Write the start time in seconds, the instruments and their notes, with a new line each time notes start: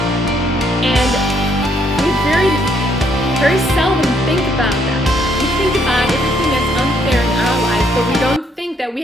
Already playing: fingered electric bass A#1, clean electric guitar A#2 F4 A#4 D5, distorted electric guitar A#2 F3, overdriven electric guitar F3 A#3 D4 F4 A#4, ambient pad A#4 F5 G5 D6, violin F5
0.25 fingered electric bass F1, overdriven electric guitar A#3 D4 F4 A#4, clean electric guitar D5, ride
0.60 fingered electric bass A#1, overdriven electric guitar A#3 D4 F4 A#4, ride
0.94 fingered electric bass G1, overdriven electric guitar G2 D3 G3 B3 D4, ambient pad B4, clean electric guitar B4, violin G5, kick, crash
0.98 overdriven electric guitar G4
1.28 overdriven electric guitar G3 B3 D4 G4, ride
1.63 fingered electric bass G1, overdriven electric guitar G3 B3 D4 G4, violin A5, ride
1.98 fingered electric bass G1, distorted electric guitar G2 D3, overdriven electric guitar G3 B3 D4 G4, clean electric guitar D5, violin B5, snare, ride
2.32 fingered electric bass G1, overdriven electric guitar G3 B3 D4 G4, ride
2.65 fingered electric bass B1, overdriven electric guitar G3 B3 D4 G4, ride
2.99 fingered electric bass C2, overdriven electric guitar C3 G3 C4 E4 G4 C5, ambient pad C5 A5 E6, clean electric guitar D5, violin G5, kick, ride
3.33 overdriven electric guitar C4 E4 G4 C5, ride
3.67 fingered electric bass C2, overdriven electric guitar C4 E4 G4 C5, clean electric guitar C5, kick, ride
4.02 fingered electric bass C2, distorted electric guitar C3 G3, overdriven electric guitar C4 E4 G4 C5, clean electric guitar D5, snare, ride
4.37 fingered electric bass G1, overdriven electric guitar C4 E4 G4 C5, clean electric guitar D5, ride
4.71 fingered electric bass C#2, overdriven electric guitar C4 E4 G4 C5, ride
5.04 fingered electric bass D1, overdriven electric guitar D2 A2 D3 A3 C4 F4, clean electric guitar C5, ambient pad F5 A5 D6, violin C6, kick, crash
5.40 overdriven electric guitar D3 A3 C4 F4, ride
5.74 fingered electric bass D1, overdriven electric guitar D3 A3 C4 F4, violin D6, ride
6.07 fingered electric bass D1, distorted electric guitar D2 A2, overdriven electric guitar D3 A3 C4 F4, clean electric guitar D5, violin C6, snare, ride
6.41 fingered electric bass D1, overdriven electric guitar D3 A3 C4 F4, ride
6.75 fingered electric bass A1, overdriven electric guitar D3 A3 C4 F4, ride
7.10 fingered electric bass A#1, overdriven electric guitar A#2 F3 A#3 D4 F4 A#4, ambient pad A#4 G5, clean electric guitar D5, violin A#5, kick, ride
7.45 overdriven electric guitar A#3 D4 F4 A#4, ride
7.79 fingered electric bass A#1, overdriven electric guitar A#3 D4 F4 A#4, clean electric guitar C5, kick, ride
8.13 fingered electric bass A#1, distorted electric guitar A#2 F3, overdriven electric guitar D4 F4 A#4, clean electric guitar D5, violin G5, snare, ride
8.17 overdriven electric guitar A#3